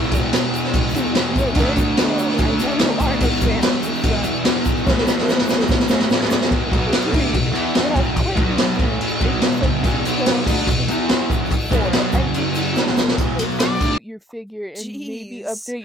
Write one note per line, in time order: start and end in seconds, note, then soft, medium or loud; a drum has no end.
0.00 0.92 E2 loud
0.00 0.94 B2 loud
0.00 0.92 E3 loud
0.12 kick loud
0.12 crash medium
0.12 shaker loud
0.33 snare loud
0.33 crash medium
0.33 shaker medium
0.54 crash medium
0.54 shaker loud
0.64 snare soft
0.73 kick loud
0.73 crash medium
0.73 shaker medium
0.94 1.15 B2 medium
0.94 1.13 E3 loud
0.94 crash medium
0.94 shaker loud
0.98 1.13 E2 medium
1.06 shaker soft
1.15 1.55 E2 medium
1.15 1.56 B2 medium
1.15 snare loud
1.15 crash medium
1.15 shaker medium
1.20 1.57 E3 medium
1.36 kick medium
1.36 crash medium
1.36 shaker loud
1.47 shaker soft
1.55 2.59 D3 loud
1.55 kick loud
1.55 crash medium
1.55 shaker medium
1.61 2.60 A3 loud
1.61 2.58 D4 loud
1.76 kick loud
1.76 crash medium
1.76 shaker loud
1.97 snare loud
1.97 crash medium
1.97 shaker medium
2.19 crash medium
2.19 shaker loud
2.29 snare soft
2.38 kick loud
2.38 crash medium
2.38 shaker medium
2.59 2.80 A3 medium
2.59 2.79 D4 medium
2.59 crash medium
2.59 shaker loud
2.64 2.78 D3 medium
2.71 shaker soft
2.79 3.19 D3 medium
2.79 3.21 A3 medium
2.79 snare loud
2.79 crash medium
2.79 shaker medium
2.84 3.22 D4 loud
3.00 kick medium
3.00 crash medium
3.00 shaker loud
3.12 shaker soft
3.20 4.22 E2 medium
3.20 4.24 B2 loud
3.20 kick loud
3.20 crash medium
3.20 shaker medium
3.25 4.22 E3 loud
3.41 kick loud
3.41 crash medium
3.41 shaker loud
3.62 snare loud
3.62 crash loud
3.62 shaker medium
3.83 crash medium
3.83 shaker loud
4.03 kick loud
4.03 crash medium
4.03 shaker medium
4.23 4.44 B2 medium
4.23 4.43 E3 loud
4.23 crash medium
4.23 shaker loud
4.27 4.43 E2 medium
4.35 shaker soft
4.45 4.85 E2 medium
4.45 4.84 B2 medium
4.45 snare loud
4.45 crash medium
4.45 shaker medium
4.50 4.85 E3 medium
4.65 kick loud
4.65 crash medium
4.65 shaker loud
4.77 shaker soft
4.85 5.87 A2 medium
4.85 5.88 E3 loud
4.85 kick loud
4.85 snare medium
4.85 shaker medium
4.89 5.86 A3 loud
4.98 snare medium
5.07 snare medium
5.07 shaker loud
5.18 snare medium
5.28 snare medium
5.28 shaker medium
5.38 snare medium
5.48 snare medium
5.48 shaker medium
5.59 snare medium
5.59 shaker soft
5.68 kick loud
5.68 snare medium
5.68 shaker medium
5.80 snare medium
5.88 6.09 E3 medium
5.88 6.08 A3 medium
5.88 snare loud
5.88 shaker loud
5.92 6.08 A2 medium
5.99 snare medium
6.10 6.50 A2 medium
6.10 6.51 E3 medium
6.10 snare loud
6.10 shaker medium
6.15 6.52 A3 loud
6.21 snare medium
6.30 snare loud
6.30 shaker loud
6.41 snare loud
6.41 shaker soft
6.51 6.71 E2 medium
6.51 6.69 B2 loud
6.51 6.73 E3 medium
6.51 kick loud
6.51 crash medium
6.71 7.12 B2 medium
6.71 7.12 F#3 medium
6.71 7.13 B3 medium
6.71 kick loud
6.71 crash medium
6.93 snare loud
6.93 crash loud
7.12 7.33 D3 medium
7.12 7.33 A3 medium
7.12 7.33 D4 loud
7.12 kick loud
7.12 crash loud
7.33 7.50 E2 medium
7.33 7.50 B2 medium
7.33 kick medium
7.33 crash medium
7.52 7.94 E3 medium
7.52 7.95 B3 loud
7.52 7.95 E4 medium
7.52 crash medium
7.75 snare loud
7.75 crash medium
7.94 8.14 E2 medium
7.94 8.16 B2 loud
7.94 8.16 E3 loud
7.94 kick loud
7.94 crash medium
8.15 muted distorted electric guitar stroke medium
8.15 kick loud
8.15 crash medium
8.36 8.77 B2 medium
8.36 8.78 F#3 medium
8.36 8.79 B3 loud
8.36 kick loud
8.36 crash medium
8.58 snare loud
8.58 crash medium
8.77 9.19 A2 loud
8.77 9.20 E3 medium
8.77 9.21 A3 loud
8.77 kick loud
8.77 crash medium
9.01 crash medium
9.20 9.40 B2 medium
9.20 9.41 F#3 loud
9.20 9.42 B3 loud
9.20 kick loud
9.20 crash medium
9.40 9.60 E2 loud
9.40 9.62 B2 loud
9.40 9.62 E3 loud
9.40 snare loud
9.40 crash medium
9.61 9.82 F#2 medium
9.61 9.83 C#3 medium
9.61 9.83 F#3 medium
9.61 kick loud
9.61 crash medium
9.83 10.03 E2 medium
9.83 10.03 B2 loud
9.83 10.04 E3 loud
9.83 kick loud
9.83 crash medium
9.83 shaker medium
10.04 10.45 B2 medium
10.04 10.46 F#3 medium
10.04 10.46 B3 medium
10.04 crash medium
10.04 shaker medium
10.18 shaker soft
10.26 snare loud
10.26 crash loud
10.26 shaker medium
10.46 10.67 D3 medium
10.46 10.67 A3 medium
10.46 10.68 D4 loud
10.46 kick loud
10.46 crash loud
10.46 shaker medium
10.59 shaker soft
10.67 10.85 E2 medium
10.67 10.85 B2 medium
10.67 kick loud
10.67 crash medium
10.67 shaker medium
10.88 11.29 E3 loud
10.88 11.30 B3 loud
10.88 11.30 E4 loud
10.88 crash medium
10.88 shaker medium
11.09 snare loud
11.09 crash medium
11.09 shaker medium
11.30 11.50 E2 medium
11.30 11.51 B2 medium
11.30 11.51 E3 loud
11.30 kick loud
11.30 crash medium
11.30 shaker medium
11.51 muted distorted electric guitar stroke medium
11.51 kick loud
11.51 crash medium
11.51 shaker medium
11.70 12.12 B2 medium
11.70 12.12 F#3 medium
11.70 12.13 B3 loud
11.70 kick loud
11.70 crash medium
11.70 shaker medium
11.84 shaker soft
11.93 snare loud
11.93 crash medium
11.93 shaker medium
12.12 12.75 F#2 medium
12.12 12.75 C#3 medium
12.12 12.76 F#3 loud
12.12 kick loud
12.12 crash medium
12.12 shaker loud
12.34 crash medium
12.34 shaker medium
12.55 crash medium
12.55 shaker loud
12.66 shaker soft
12.75 13.17 E2 medium
12.75 13.18 B2 loud
12.75 13.18 E3 loud
12.75 snare medium
12.75 shaker medium
12.86 snare medium
12.97 snare medium
12.97 shaker medium
13.08 snare loud
13.08 shaker soft
13.18 13.38 E2 loud
13.18 13.38 B2 loud
13.18 13.39 E3 loud
13.18 kick loud
13.18 ride medium
13.18 shaker medium
13.39 13.80 B2 medium
13.39 13.80 F#3 medium
13.39 13.81 B3 medium
13.39 ride medium
13.39 shaker medium
13.59 13.98 D5 loud
13.59 snare loud
13.59 ride loud
13.59 shaker loud
13.81 13.98 D3 medium
13.81 13.98 A3 medium
13.81 13.98 D4 medium
13.81 kick loud
13.81 crash loud
13.81 shaker medium